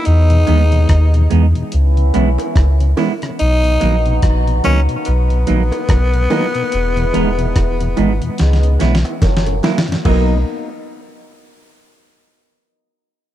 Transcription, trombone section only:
X:1
M:4/4
L:1/8
Q:"Swing 16ths" 1/4=72
K:B
V:1 name="Trombone section"
[G,B,D]3 z [B,CE]3 z | [B,DF]6- [B,DF] z | [G,B,E]3 z [G,B,D] z [F,A,C] z | [B,,A,D] z6 z |]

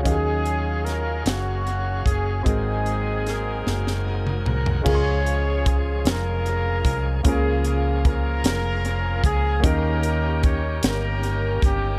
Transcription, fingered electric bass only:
X:1
M:6/8
L:1/8
Q:3/8=50
K:Db
V:1 name="Fingered electric bass" clef=bass
E,,3 G,,,2 G,,, | A,,,3 G,,,2 C,, | D,,3 F,,,2 C,, | D,,3 F,,,2 D,, |
E,,3 =G,,,2 G,,, |]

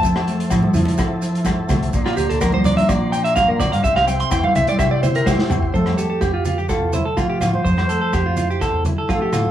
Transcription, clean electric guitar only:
X:1
M:4/4
L:1/16
Q:1/4=126
K:F
V:1 name="Clean electric guitar"
a8- a z6 z | z F G A B c d e d2 g e f B d f | e f g c' g f e d e d c B c2 z2 | c2 A A G F F G A2 c A F G F2 |
c2 A A G F F G A2 z A F G F2 |]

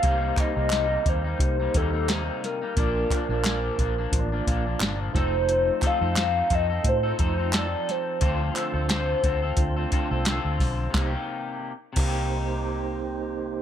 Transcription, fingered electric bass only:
X:1
M:4/4
L:1/16
Q:"Swing 16ths" 1/4=88
K:Cdor
V:1 name="Fingered electric bass" clef=bass
C,,2 z C,,3 E,,2 C,,2 E,,4 z2 | B,,,2 z B,,,3 B,,,2 A,,,2 B,,,2 G,,,2 F,,,2- | F,,,2 z F,,3 F,,2 A,,2 F,,4 z2 | D,,2 z D,,3 D,,2 D,,2 z C,,2 D,, =B,,,2 |
C,, z4 z C,,8- C,,2 |]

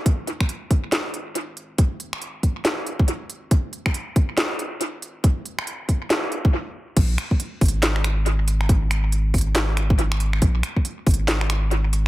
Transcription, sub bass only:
X:1
M:4/4
L:1/8
Q:"Swing 16ths" 1/4=139
K:Ab
V:1 name="Sub bass" clef=bass
B,,, z2 A,,,4- A,,,- | A,,,3 A,,,4- A,,, | B,,, z2 A,,,4- A,,,- | A,,,3 A,,,3 z2 |
B,,, z2 A,,,4- A,,,- | A,,,3 A,,,4- A,,, | B,,, z2 A,,,4- A,,, |]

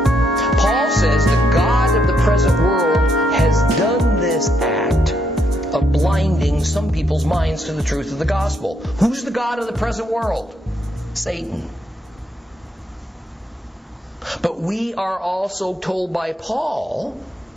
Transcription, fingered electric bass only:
X:1
M:4/4
L:1/8
Q:"Swing 16ths" 1/4=99
K:Bbm
V:1 name="Fingered electric bass" clef=bass
B,,, z2 A,,, B,,,3 B,,, | B,,, z2 A,,, z4 | E,, z2 D,, E,,3 E,, | E,, z2 D,, z4 |
B,,, z2 A,,, B,,,3 B,,, | B,,, z2 A,,, z4 |]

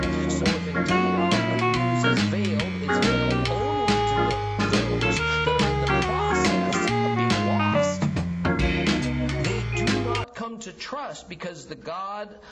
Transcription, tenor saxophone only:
X:1
M:4/4
L:1/16
Q:"Swing" 1/4=140
K:Ebm
V:1 name="Tenor saxophone"
D3 z4 z G2 F2 _F2 G2 | F2 ^A2 z6 _A2 ^A2 =G2 | A12 z2 =A2 | B2 c2 A2 =G2 (3_G2 A2 G2 F2 =G2 |
A2 G2 F2 E2 =D2 z6 | z16 |]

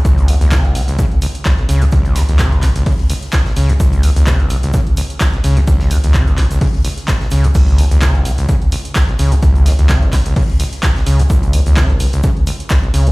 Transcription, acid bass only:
X:1
M:4/4
L:1/16
Q:"Swing 16ths" 1/4=128
K:C#m
V:1 name="Acid bass" clef=bass
C,,2 E,, D,, C, B,,, C,, C,, C, z C,, z B,,, B,,, C, C,, | C,,2 E,, D,, C, B,,, C,, C,, C, z C,, z B,,, B,,, C, C,, | C,,2 E,, D,, C, B,,, C,, C,, C, z C,, z B,,, B,,, C, C,, | C,,2 E,, D,, C, B,,, C,, C,, C, z C,, z B,,, B,,, C, C,, |
C,,2 E,, D,, C, B,,, C,, C,, C, z C,, z B,,, B,,, C, C,, | C,,2 E,, D,, C, B,,, C,, C,, C, z C,, z B,,, B,,, C, C,, | C,,2 E,, D,, C, B,,, C,, C,, C, z C,, z B,,, B,,, C, C,, |]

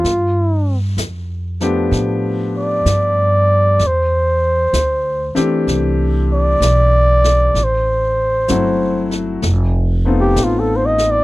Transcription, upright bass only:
X:1
M:4/4
L:1/8
Q:"Swing" 1/4=64
K:G
V:1 name="Upright bass" clef=bass
G,,2 =F,,2 A,,2 G,,2 | E,,2 D,, z C,,2 B,,,2 | A,,,2 G,,,2 =F,,,2 A,,,2 |]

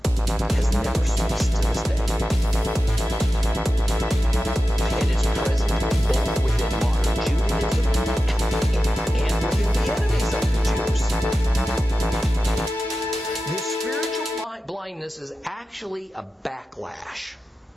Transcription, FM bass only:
X:1
M:4/4
L:1/16
Q:1/4=133
K:C
V:1 name="FM bass" clef=bass
z A,,, A,,, A,,, z B,,, B,,, B,,, z A,,, A,,, A,,, z A,,, A,,, A,,, | z A,,, A,,, A,,, z A,,, A,,, A,,, z A,, A,,, A,,, z A,,, A,,, A,,, | z A,,, A,,, A,,, z B,,, B,,, B,,, z A,,, A,,, A,,, z A,,, A,,, A,,, | z A,,, A,,, A,,, z A,,, A,,, A,,, z A,, A,,, A,,, z A,,, A,,, A,,, |
z A,,, A,,, A,,, z B,,, B,,, B,,, z A,,, A,,, A,,, z A,,, A,,, A,,, | z A,,, A,,, A,,, z A,,, A,,, A,,, z A,, A,,, A,,, z A,,, A,,, A,,, | z A,,, A,,, A,,, z B,,, B,,, B,,, z A,,, A,,, A,,, z A,,, A,,, A,,, | z16 |]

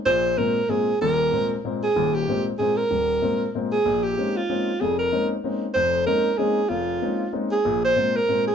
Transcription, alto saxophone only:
X:1
M:3/4
L:1/8
Q:"Swing" 1/4=190
K:Ab
V:1 name="Alto saxophone"
c2 B2 A2 | B4 z A- | A G2 z A B- | B4 z A- |
A G2 F3 | A B2 z3 | c2 B2 A2 | F4 z A- |
A c2 B2 A |]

